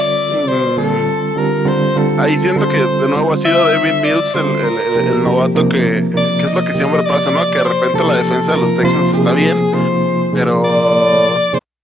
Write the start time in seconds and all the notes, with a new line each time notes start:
Already playing: D3 G3 C4 F4 A4 D5
0.48 C5
0.76 D3 G3 C4 F4 A4
1.35 D3 G3 C4 F4 G4 A#4
1.65 D3 G3 C4 F4 A4 C5
1.96 D3 G3 C4 F4 A4
2.56 D3 G3 C4 F4 A4 C5
3.16 D3 G3 C4 F4 C5
3.46 E5
4.04 D5
4.34 D3 G3 C4 F4 A4 C5
4.64 A#4
4.95 C3 F3 A#3 D#4 G4
5.25 C3 F3 A#3 D#4 G4
5.55 C3 F3 A#3 D#4 A#4
6.14 C3 F3 A#3 D#4 A#4 D5
6.47 D#5
6.74 C3 F3 A#3 D#4 G4
7.06 D5
7.64 C5
7.94 C3 F3 A#3 D#4 G4 A4
8.53 C3 F3 A#3 D#4 F4 A#4
8.83 C3 F3 A#3 D#4 F4 C5
9.13 C3 F3 A#3 D#4 G#4
9.73 C3 F3 A#3 D#4 F4 C5
10.32 C3 F3 A#3 D#4 G#4
10.64 D5
11.53 C3 F3 A#3 D#4 G#4 C5